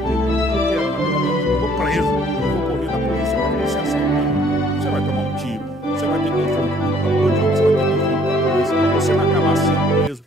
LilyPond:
<<
  \new Staff \with { instrumentName = "Violin section" } { \time 3/4 \key g \major \tempo 4 = 126 a''8 e'''8 d'''8 c'''8 c'''8 b''8~ | b''8 a''4 g''8 b''8 r8 | g''8 e''8 b''8 g''8 e''8 fis''8 | fis''4 g''4 r4 |
d'''16 b''16 d'''16 b''16 d'''16 b''16 d'''16 b''16 d'''16 b''16 d'''16 b''16 | e'''16 c'''16 e'''16 c'''16 e'''16 c'''16 e'''16 c'''16 e'''16 c'''16 e'''16 c'''16 | d'''16 b''16 d'''16 b''16 d'''16 b''16 d'''16 b''16 d'''16 b''16 d'''16 b''16 | }
  \new Staff \with { instrumentName = "Violin section" } { \time 3/4 \key g \major a'8 e''8 d''8 c''8 c''8 b'8~ | b'8 a'4 g'8 b'8 r8 | g'8 e'8 b'8 g'8 e'8 fis'8 | fis'4 g'4 r4 |
<b' g''>16 <d'' b''>16 <b' g''>16 <d'' b''>16 <b' g''>16 <d'' b''>16 <b' g''>16 <d'' b''>16 <b' g''>16 <d'' b''>16 <b' g''>16 <d'' b''>16 | <c'' g''>16 e''16 <c'' g''>16 e''16 <c'' g''>16 e''16 <c'' g''>16 e''16 <c'' g''>16 e''16 <c'' g''>16 e''16 | <b' g''>16 <d'' b''>16 <b' g''>16 <d'' b''>16 <b' g''>16 <d'' b''>16 <b' g''>16 <d'' b''>16 <b' g''>16 <d'' b''>16 <b' g''>16 <d'' b''>16 | }
  \new Staff \with { instrumentName = "Viola section" } { \time 3/4 \key g \major << { e'4 e'4 d'4 | d'2 e'4 | c'4 b8 c'8 d'4 | d'4 b8 c'8 d'8 c'8 |
d'8 e'8 fis'8 e'8 d'8 fis'8 | e'16 a'8. g'8 e'8 g'8 fis'8 | e'8 fis'8 g'8 e'8 d'8 a'8 | } \\ { a4 g4 fis4 | g2 g4 | a4 g4 c'4 | b4 r2 |
r2. | r2. | r2. | } >> }
  \new Staff \with { instrumentName = "Cello section" } { \clef bass \time 3/4 \key g \major c4 c,4 d4 | b,4 d4 c4 | c4 d4 d4 | g,2~ g,8 r8 |
g,2.~ | g,2. | g,2. | }
  \new Staff \with { instrumentName = "Double bass section" } { \clef bass \time 3/4 \key g \major c,4 c,4 d,4 | b,,4 d,4 c,4 | c,4 d,4 d,4 | g,,2~ g,,8 r8 |
g,,2.~ | g,,2. | g,,2. | }
>>